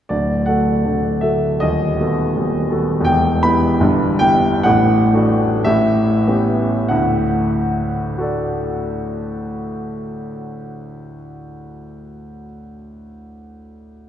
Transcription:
0.09 D1 D2 D5
0.46 A3 F#4 A4 F#5
0.86 D1 D2
1.21 A3 F#4 A4 E5
1.60 D#1 D#2 D#5
2.00 B3 F#4 A4
2.37 D#1 D#2
2.71 B3 F#4 A4
3.01 E2 G5
3.06 E1
3.43 B3 E4 G4 B5
3.80 G1 G2
4.19 B3 E4 G4 G5
4.63 A1 A2 F#5
5.14 A3 D4 F#4
5.64 A1 A2 E5
6.28 B3 C#4 G4
6.89 D2 A2 F#5
8.18 F#4 A4 D5

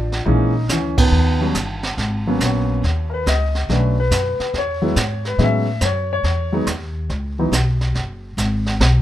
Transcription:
Already playing: A1 F3 D4
0.12 snare
0.26 A#1 E3 G#3 A#3 C#4 D#4, brush sweep, kick
0.69 D2 E3 C#4, snare, hi-hat pedal
0.98 D#3 B3, kick, ride
1.11 D#2, brush sweep
1.41 F#3 G3 B3 C#4
1.55 G1, snare, hi-hat pedal
1.83 snare
1.97 G#1, brush sweep, kick, snare
2.27 F#3 A#3 B3 C#4
2.40 A#1, kick, snare, hi-hat pedal
2.46 C#5
2.83 D#2, brush sweep, kick, snare
3.10 A#4 B4
3.26 C#2 D#5, kick, snare, hi-hat pedal
3.55 snare
3.69 B1 F#3 A3 C#4 D4 B4, brush sweep, kick, snare
4.00 B4
4.11 F#2, kick, snare, hi-hat pedal
4.39 muted upright bass stroke, snare
4.54 E2, brush sweep, kick, snare
4.58 C#5
4.82 F#3 G#3 B3 E4
4.96 G#2, kick, snare, hi-hat pedal
5.25 B4, snare
5.38 A2 F#3 G#3 B3 C#4 D#5, brush sweep, kick, snare
5.43 E5
5.81 F#2 C5, kick, snare, hi-hat pedal
5.85 C#5
6.13 C#5
6.24 E2, brush sweep, kick, snare
6.52 F#3 G#3 B3 D#4
6.67 D#2, kick, snare, hi-hat pedal
7.09 C#2, brush sweep, kick, snare
7.39 E3 F#3 B3 D#4
7.52 B1, kick, snare, hi-hat pedal
7.81 snare
7.95 F#1, brush sweep, kick, snare
8.37 G#1, kick, snare, hi-hat pedal
8.66 snare
8.80 B1, snare

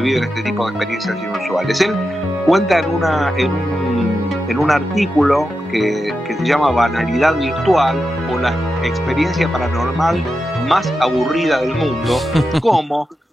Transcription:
Already playing: G#2 G#3 D#4 B4 A#5
0.15 D#3
0.45 G#3
0.75 G#2 E5
1.04 F#2 F#3 C#4 G#4
1.34 C#4 D#5
1.64 C#3
1.94 F#3
2.23 F#2 C#5
2.53 F#3
2.82 C#4 B4
3.12 C#3
3.42 F#3 A#4
3.71 F#2
4.01 F#3
4.31 C#4
4.61 C#3
4.91 F#3
5.20 F#2
5.50 F#3
5.79 E2 B2 E3 E4 G#4 B4
6.09 B2 G#4
6.39 E3
6.69 E2
6.99 E3 E5
7.28 B2
7.58 B2
7.87 E3 C#5
8.17 E2 B4 C#5
8.47 E3 A#4
8.76 B2
9.06 B2
9.36 E3 B4
9.66 E2
9.95 E3
10.25 B2 E5
10.55 D#2 A#2 D#3 D#4 G4 A#5
10.66 D#5
10.84 D#3 D#5
11.14 D#2
11.44 D#3
11.74 A#2 C#5
12.03 A#2
12.33 D#3 B4

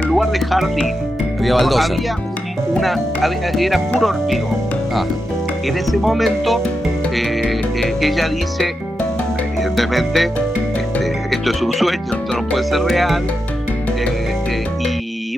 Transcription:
Already playing: D2 D3 D5 F#5
0.02 D3 A3 D4 F#4, high bongo, high conga, claves
0.22 F#3 F#4 E5 F#5, high bongo, high conga
0.41 high bongo, high conga
0.60 A1 A3 D4 F#4 A4 D5 A5, high bongo, high conga, low conga, claves
0.80 E5, muted nylon-string guitar stroke, high bongo, high conga, low conga
1.00 D3 D4 D5, high conga
1.19 A1 D3 A3 D4 F#4, high bongo, low bongo, high conga, claves
1.39 G3 G4 G5, high bongo, high conga
1.58 C#3 E3 G3 C#4 E4 C#5, high bongo, high conga
1.78 E3 E4 E5, high bongo, high conga, claves
1.98 high bongo, high conga
2.17 A2 G3 C#4 E4 G4 G5, high bongo, high conga
2.36 muted nylon-string guitar stroke, high bongo, high conga, claves
2.56 C#3 C#4 C#5 D5, high conga
2.75 D2 E3 G3 C#4 E4 E5, high bongo, low bongo, high conga
2.95 D3 D5 F5, high bongo, high conga
3.14 D3 A3 D4 F#4 F#5, high bongo, high conga, claves
3.34 F#3 F#4 A4 F#5, high bongo, high conga
3.54 D5, high bongo, high conga
3.72 F#2 A3 D4 F#4 A4 F#5 A5, high bongo, high conga, low conga, claves
3.93 E5, muted nylon-string guitar stroke, high bongo, high conga
4.12 D3 D4 D5, high conga
4.31 A1 D3 A3 D4 F#4 C#5, high bongo, low bongo, high conga, claves
4.51 G3 G4 B4 G5, high bongo, high conga
4.71 C#3 E3 G3 C#4 E4 C#5, high bongo, high conga
4.90 E3 E4 E5, high bongo, high conga, claves
5.10 G4, high bongo, high conga
5.29 E2 G3 C#4 E4 G4 B4 G5, high bongo, high conga
5.48 C#5, muted nylon-string guitar stroke, high bongo, high conga, claves
5.68 C#3 C#4 G4 C#5, high conga
5.86 D2 E3 G3 C#4 E4 E5, high bongo, low bongo, high conga
6.07 D3 D4 D5, high bongo, high conga
6.25 D3 A3 D4 F#4 D5, cowbell, high conga, claves
6.45 F#3 A3 D4 F#4 B4 F#5, high conga
6.65 D3 A3 D4 F#4, cowbell, high conga
6.85 D2 D3 A3 D4 F#4 A4 D5, high conga, low conga, claves
7.04 A3 A4 A5, muted nylon-string guitar stroke, cowbell, high conga, low conga
7.24 D3 D4 D5, cowbell, high conga
7.43 A1 D3 A3 D4 F#4, cowbell, high conga, claves
7.63 E3 A3 D4 E4 F#4 B4 E5, cowbell, high conga
7.82 C#3 E3 G3 C#4 E4 C#5, cowbell, high conga
8.02 G3 C#4 E4 G4 C#5 G5, high conga, claves
8.21 E3 G3 C#4 E4, cowbell, high conga
8.40 E2 G3 C#4 E4 C#5 C#6, cowbell, high conga
8.60 muted nylon-string guitar stroke, cowbell, high conga, claves
8.80 G3 G4 G5, high conga
8.99 D2 E3 G3 C#4 E4 C#5 E5 C#6, cowbell, high conga
9.18 G3 A3 C#4 E4 A4 F#5 A5, cowbell, high conga
9.38 D3 A3 D4 F#4, cowbell, high conga, claves
9.57 F#3 A3 D4 F#4 E5 F#5, high conga
9.77 D3 A3 D4 F#4, cowbell, high conga
9.96 A1 D3 A3 D4 F#4 D5, high conga, low conga, claves
10.16 A3 A4 A5, muted nylon-string guitar stroke, cowbell, high conga
10.35 D3 D4 B4 D5, cowbell, high conga
10.55 A1 D3 A3 D4 F#4, cowbell, high conga, claves
10.74 E3 A3 D4 E4 F#4 C#5 E5, cowbell, high conga
10.94 C#3 E3 G3 C#4 E4 C#5, cowbell, high conga
11.14 G3 C#4 E4 G4 G5, high conga, claves
11.34 E3 G3 C#4 E4, cowbell, high conga
11.53 E2 G3 C#4 E4 C#5 C#6, cowbell, high conga
11.72 muted nylon-string guitar stroke, cowbell, high conga, claves
11.92 G3 G4 G5, high conga
12.11 D2 E3 G3 C#4 E4 C#5 C#6, cowbell, high conga
12.31 G3 A3 C#4 E4 A4 A5, cowbell, high conga
12.50 D3 A3 D4 F#4 D5, cowbell, high conga, claves
12.70 F#3 A3 D4 F#4 B4 F#5, high conga
12.89 D3 A3 D4 F#4, cowbell, high conga
13.09 A1 D3 A3 D4 F#4 A4 D5, high conga, low conga, claves
13.29 A3 A4 A5, muted nylon-string guitar stroke, cowbell, high conga
13.48 D3 D4 D5, cowbell, high conga
13.68 A1 D3 A3 D4 F#4, cowbell, high conga, claves
13.87 E3 A3 D4 E4 F#4 B4 E5, cowbell, high conga
14.06 C#3 E3 G3 C#4 E4 C#5, cowbell, high conga
14.26 G3 C#4 E4 G4 C#5 G5, high conga, claves
14.46 E3 G3 C#4 E4, cowbell, high conga
14.65 E2 G3 C#4 E4 C#5 C#6, cowbell, high conga
14.85 muted nylon-string guitar stroke, cowbell, high conga, claves

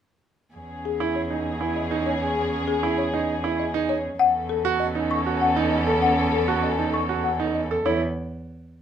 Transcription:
0.54 E2 C#4 G#4
0.85 G#4
1.00 E4
1.16 C#5
1.30 D#4
1.61 E4
1.76 D#5
1.91 D#4
2.07 C#5
2.68 G#4
2.83 E4
2.98 C#5
3.13 D#4
3.44 E4
3.60 D#5
3.74 D#4
3.89 C#5
4.19 E2 C#4 A4 F#5
4.49 A4
4.65 F#4
4.80 D#5
4.95 D#4
5.11 C#6
5.26 F#4
5.41 F#5
5.56 D#4
5.72 D#5
5.87 A4
6.02 F#5
6.32 A4
6.48 F#4
6.63 D#5
6.79 D#4
6.94 C#6
7.09 F#4
7.24 F#5
7.40 D#4
7.55 D#5
7.71 A4
7.85 E2 E4 C#5

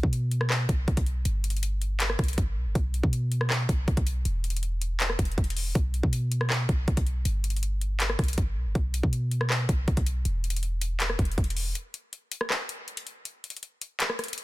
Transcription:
0.03 B2, kick
0.13 closed hi-hat
0.31 closed hi-hat
0.41 cross-stick
0.50 cross-stick, clap
0.69 B1, kick, closed hi-hat
0.88 B1, kick, closed hi-hat
0.97 B1, kick, closed hi-hat
1.06 closed hi-hat
1.25 G1, closed hi-hat
1.44 closed hi-hat
1.50 closed hi-hat
1.57 closed hi-hat
1.63 closed hi-hat
1.82 closed hi-hat
2.00 clap, closed hi-hat
2.10 cross-stick
2.19 B1, kick, cross-stick, closed hi-hat
2.24 closed hi-hat
2.28 closed hi-hat
2.33 closed hi-hat
2.38 G1, kick, closed hi-hat
2.57 B1
2.66 G1
2.75 B1, kick, closed hi-hat
2.94 closed hi-hat
3.03 B2, kick
3.13 closed hi-hat
3.32 closed hi-hat
3.41 cross-stick
3.50 cross-stick, clap
3.69 B1, kick, closed hi-hat
3.88 B1, kick, closed hi-hat
3.97 B1, kick, closed hi-hat
4.07 closed hi-hat
4.25 E1, closed hi-hat
4.44 closed hi-hat
4.50 closed hi-hat
4.57 closed hi-hat
4.63 closed hi-hat
4.82 closed hi-hat
5.00 clap, closed hi-hat
5.10 cross-stick
5.19 E1, kick, closed hi-hat
5.25 closed hi-hat
5.32 closed hi-hat
5.38 E1, kick, closed hi-hat
5.44 closed hi-hat
5.50 closed hi-hat
5.57 open hi-hat
5.75 B1, kick, closed hi-hat
5.94 closed hi-hat
6.03 B2, kick
6.13 closed hi-hat
6.32 closed hi-hat
6.41 cross-stick
6.50 cross-stick, clap
6.69 B1, kick, closed hi-hat
6.88 B1, kick, closed hi-hat
6.97 B1, kick, closed hi-hat
7.07 closed hi-hat
7.25 G1, closed hi-hat
7.44 closed hi-hat
7.50 closed hi-hat
7.57 closed hi-hat
7.63 closed hi-hat
7.81 closed hi-hat
8.00 clap, closed hi-hat
8.10 cross-stick
8.19 B1, kick, cross-stick, closed hi-hat
8.24 closed hi-hat
8.28 closed hi-hat
8.33 closed hi-hat
8.38 G1, kick, closed hi-hat
8.56 B1
8.66 G1
8.75 B1, kick, closed hi-hat
8.94 closed hi-hat
9.03 B2, kick
9.13 closed hi-hat
9.31 closed hi-hat
9.41 cross-stick
9.50 cross-stick, clap
9.69 B1, kick, closed hi-hat
9.88 B1, kick, closed hi-hat
9.97 B1, kick, closed hi-hat
10.06 closed hi-hat
10.25 E1, closed hi-hat
10.44 closed hi-hat
10.50 closed hi-hat
10.56 closed hi-hat
10.63 closed hi-hat
10.81 closed hi-hat
11.00 clap, closed hi-hat
11.10 cross-stick
11.19 E1, kick, closed hi-hat
11.25 closed hi-hat
11.32 closed hi-hat
11.38 E1, kick, closed hi-hat
11.44 closed hi-hat
11.50 closed hi-hat
11.57 open hi-hat
11.75 closed hi-hat
11.94 closed hi-hat
12.13 closed hi-hat
12.32 closed hi-hat
12.41 cross-stick
12.50 cross-stick, clap
12.69 closed hi-hat
12.88 closed hi-hat
12.97 closed hi-hat
13.07 closed hi-hat
13.25 closed hi-hat
13.44 closed hi-hat
13.50 closed hi-hat
13.57 closed hi-hat
13.63 closed hi-hat
13.81 closed hi-hat
14.00 clap, closed hi-hat
14.10 cross-stick
14.19 cross-stick, closed hi-hat
14.24 closed hi-hat
14.28 closed hi-hat
14.33 closed hi-hat
14.38 closed hi-hat

